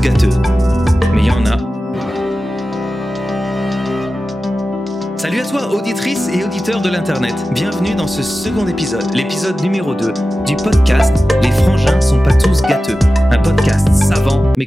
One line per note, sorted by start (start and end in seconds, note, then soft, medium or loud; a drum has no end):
0.00 0.40 B1 medium
0.00 1.63 E2 medium
0.00 0.43 E3 medium
0.00 1.55 E3 medium
0.00 1.01 G3 medium
0.00 1.55 G3 medium
0.00 0.72 B3 medium
0.00 1.55 B3 medium
0.00 1.55 E4 medium
0.00 0.14 F#4 medium
0.00 0.96 B4 medium
0.00 1.59 E6 medium
0.00 shaker soft
0.10 shaker soft
0.15 2.21 F#4 medium
0.15 kick medium
0.15 shaker soft
0.24 shaker soft
0.31 shaker medium
0.43 0.73 B1 medium
0.43 2.71 E3 medium
0.43 low woodblock medium
0.43 shaker medium
0.59 shaker soft
0.64 shaker soft
0.69 1.12 E1 medium
0.69 1.29 B3 medium
0.69 shaker soft
0.74 shaker soft
0.79 shaker soft
0.83 kick medium
0.83 cross-stick soft
0.83 low woodblock medium
0.83 shaker soft
0.88 shaker medium
1.01 2.14 G3 medium
1.01 cross-stick medium
1.01 shaker soft
1.16 1.27 D2 medium
1.29 1.53 B1 medium
1.29 1.92 B3 medium
1.29 kick medium
1.29 low woodblock medium
1.29 shaker soft
1.45 shaker medium
1.58 3.84 C3 medium
1.58 6.12 C3 medium
1.58 10.69 G3 medium
1.58 6.11 D4 medium
1.58 6.12 E4 medium
1.58 closed hi-hat soft
1.58 shaker soft
1.74 shaker soft
1.86 4.86 C4 soft
2.01 3.00 D4 soft
2.01 closed hi-hat soft
2.01 shaker medium
2.15 3.28 G3 medium
2.15 closed hi-hat soft
2.15 shaker soft
2.31 shaker soft
2.43 3.57 E4 medium
2.59 closed hi-hat soft
2.59 shaker medium
2.71 5.00 E3 medium
2.71 closed hi-hat soft
2.71 shaker soft
2.76 shaker soft
2.78 shaker soft
2.81 shaker soft
2.83 shaker soft
2.86 shaker soft
2.88 shaker soft
3.00 4.14 D4 soft
3.15 closed hi-hat soft
3.15 shaker medium
3.28 4.43 G3 soft
3.28 closed hi-hat soft
3.28 shaker soft
3.44 shaker soft
3.57 4.72 E4 medium
3.72 closed hi-hat soft
3.72 shaker medium
3.86 6.20 C3 medium
3.86 closed hi-hat soft
3.86 shaker soft
4.01 shaker soft
4.14 5.29 D4 medium
4.29 closed hi-hat soft
4.29 shaker medium
4.43 5.57 G3 medium
4.43 closed hi-hat soft
4.43 shaker soft
4.59 shaker soft
4.72 5.86 E4 medium
4.87 closed hi-hat soft
4.87 shaker medium
4.90 shaker soft
4.93 shaker soft
4.95 shaker soft
4.98 shaker soft
5.00 7.30 E3 medium
5.00 closed hi-hat soft
5.00 shaker soft
5.02 shaker medium
5.17 shaker soft
5.19 shaker soft
5.21 shaker soft
5.24 shaker soft
5.26 7.59 D4 soft
5.26 shaker soft
5.44 closed hi-hat soft
5.44 shaker medium
5.57 6.72 G3 medium
5.57 closed hi-hat soft
5.57 shaker soft
5.74 shaker soft
5.86 6.44 E4 medium
6.02 closed hi-hat soft
6.02 shaker medium
6.15 8.44 E2 medium
6.15 10.69 E2 medium
6.15 10.68 E3 medium
6.15 10.68 F#4 medium
6.15 closed hi-hat soft
6.15 shaker soft
6.31 shaker soft
6.44 7.72 E4 soft
6.59 closed hi-hat soft
6.59 shaker medium
6.72 7.87 G3 medium
6.72 closed hi-hat soft
6.72 shaker soft
6.79 shaker soft
6.83 shaker soft
7.01 8.16 F#4 medium
7.15 closed hi-hat soft
7.15 shaker medium
7.29 9.58 E3 medium
7.29 closed hi-hat soft
7.29 shaker medium
7.44 shaker soft
7.59 9.87 D4 medium
7.72 8.73 E4 soft
7.72 closed hi-hat soft
7.72 shaker medium
7.87 9.01 G3 medium
7.87 closed hi-hat soft
7.87 shaker soft
8.02 shaker soft
8.16 9.29 F#4 medium
8.30 closed hi-hat soft
8.30 shaker medium
8.44 10.78 E2 medium
8.44 closed hi-hat soft
8.44 shaker medium
8.59 shaker soft
8.73 10.01 E4 medium
8.87 closed hi-hat soft
8.87 shaker medium
9.01 10.15 G3 medium
9.01 closed hi-hat soft
9.01 shaker medium
9.05 closed hi-hat soft
9.09 closed hi-hat soft
9.12 closed hi-hat soft
9.16 shaker soft
9.30 10.44 F#4 medium
9.44 closed hi-hat soft
9.44 shaker medium
9.58 14.55 E3 medium
9.58 closed hi-hat soft
9.58 shaker medium
9.73 shaker soft
9.87 11.01 D4 medium
10.01 12.63 E4 soft
10.01 shaker medium
10.16 11.57 G3 medium
10.16 closed hi-hat soft
10.16 shaker soft
10.31 shaker soft
10.45 11.35 F#4 medium
10.59 closed hi-hat soft
10.59 shaker medium
10.72 11.16 C2 medium
10.72 14.55 C3 medium
10.72 13.00 C3 medium
10.72 14.55 G3 medium
10.72 14.55 D4 medium
10.72 14.55 E4 medium
10.72 11.29 G4 medium
10.72 kick loud
10.72 closed hi-hat medium
10.72 shaker medium
10.87 closed hi-hat soft
10.87 shaker soft
11.00 12.43 D4 medium
11.00 11.06 E5 loud
11.00 low woodblock medium
11.15 11.83 G1 loud
11.15 kick medium
11.15 shaker medium
11.29 11.86 G4 medium
11.29 11.88 C5 medium
11.29 cross-stick loud
11.29 closed hi-hat medium
11.29 shaker medium
11.44 closed hi-hat soft
11.44 low woodblock medium
11.44 shaker soft
11.58 12.14 G3 medium
11.58 kick medium
11.86 12.40 C2 medium
11.86 12.72 G4 medium
11.86 12.40 D5 medium
11.86 closed hi-hat medium
11.86 low woodblock medium
11.86 shaker medium
12.02 closed hi-hat soft
12.02 shaker soft
12.15 13.87 G3 medium
12.30 kick medium
12.30 low woodblock medium
12.30 shaker medium
12.43 12.56 C2 medium
12.43 13.29 D4 medium
12.43 cross-stick loud
12.43 closed hi-hat medium
12.43 shaker medium
12.58 cross-stick soft
12.58 closed hi-hat soft
12.58 shaker soft
12.64 12.72 F#5 medium
12.71 13.01 G4 medium
12.71 13.53 E5 loud
12.88 shaker medium
13.01 13.43 C2 loud
13.01 14.55 C3 medium
13.01 13.58 G4 medium
13.01 kick loud
13.01 closed hi-hat medium
13.01 shaker medium
13.16 closed hi-hat soft
13.16 low woodblock medium
13.16 shaker soft
13.29 14.55 D4 medium
13.43 14.11 G1 loud
13.43 shaker medium
13.58 14.15 G4 medium
13.58 cross-stick loud
13.58 closed hi-hat soft
13.58 low woodblock medium
13.58 shaker medium
13.62 closed hi-hat soft
13.65 closed hi-hat soft
13.69 closed hi-hat medium
13.73 closed hi-hat soft
13.73 shaker soft
13.87 14.44 G3 medium
13.87 kick loud
14.01 low woodblock medium
14.01 shaker medium
14.15 14.39 G1 medium
14.15 14.55 G4 medium
14.15 closed hi-hat medium
14.15 shaker medium
14.30 closed hi-hat soft
14.30 shaker soft
14.43 14.55 C2 medium
14.43 14.55 G3 medium